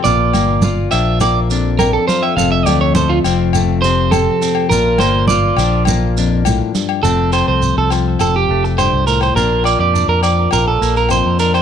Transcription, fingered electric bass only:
X:1
M:4/4
L:1/16
Q:1/4=103
K:F
V:1 name="Fingered electric bass" clef=bass
B,,,2 G,,,4 B,,,8 z2 | F,,,2 D,,4 F,,,8 z2 | B,,,2 G,,,4 B,,,8 z2 | F,,,3 C,,2 C,,3 F,,,2 F,,,3 C,,3 |
B,,,3 F,,2 F,,3 B,,,2 B,,,3 F,,3 |]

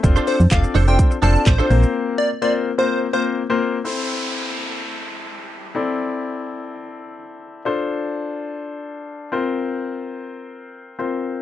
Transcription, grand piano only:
X:1
M:4/4
L:1/16
Q:1/4=126
K:Aphr
V:1 name="Grand piano"
[CDFAc]3 z [CDFAd]2 z [CDFAc]2 z [CDFAd]2 z [CDFAc] [B,CFBc]2- | [B,CFBc]3 z [B,CFBc]2 z [B,CFBc]2 z [B,CFBc]2 z [B,CFBc]2 z | [CEAc]16 | [CEAd]16 |
[DFAc]12- [DFAc]2 [CFBc]2- | [CFBc]12 [CFBc]4 |]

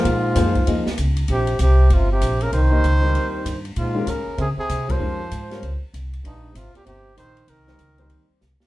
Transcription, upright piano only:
X:1
M:4/4
L:1/8
Q:"Swing" 1/4=194
K:Cphr
V:1 name="Upright piano"
z2 [F,B,EAc] z [F,B,EAe] z3 | z8 | z [B,EGBe] z [G,CEGB]3 z2 | z [E,A,DGB] z4 z [G,CFBd] |
[E,A,DGB] z2 [G,CFBd] z4 | z8 | z [G,CEGc] z [G,CEGc]3 z2 |]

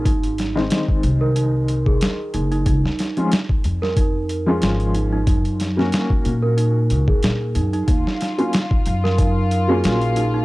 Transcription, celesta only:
X:1
M:4/4
L:1/16
Q:"Swing 16ths" 1/4=92
K:Ebdor
V:1 name="Celesta"
E z6 B E z2 A3 E E | E z6 B E z2 A3 E E | E z6 B E z2 A3 E E | E z6 B E z2 A3 E E |]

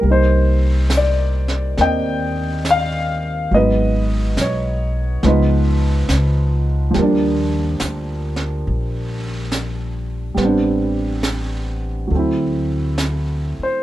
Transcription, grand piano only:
X:1
M:4/4
L:1/8
Q:"Swing" 1/4=70
K:Eb
V:1 name="Grand piano"
c2 d2 g2 f2 | e2 _d2 _c3 z | z8 | z6 z c |]
V:2 name="Grand piano"
[G,B,E]4 [B,Ce]4 | [_G,A,_CE_c]4 [F,A,CEF]4 | [F,G,B,D]8 | [G,=B,CD]4 [^F,=A,C=E]4 |]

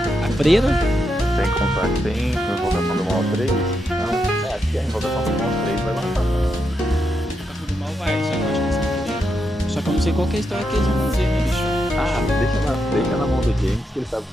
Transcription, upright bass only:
X:1
M:4/4
L:1/8
Q:"Swing" 1/4=157
K:Ebdor
V:1 name="Upright bass" clef=bass
A,,,2 F,,,2 A,,, z B,,,2 | (3C,, A,,, F,,, D,,2 E,,2 F,,2 | A,,2 G,,2 F,, z A,, z | E,,2 D,,2 B,,,2 C,,2 |
B,,,2 D,,2 E,,2 F,,2 | G,,2 A,,2 (3F,, E,, D,, E,,2 | G,,2 F,,2 E,,2 A,,,2 | C,,2 B,,,2 A,,,2 G,,,2 |
A,,,2 B,,,2 C,,2 B,,,2 |]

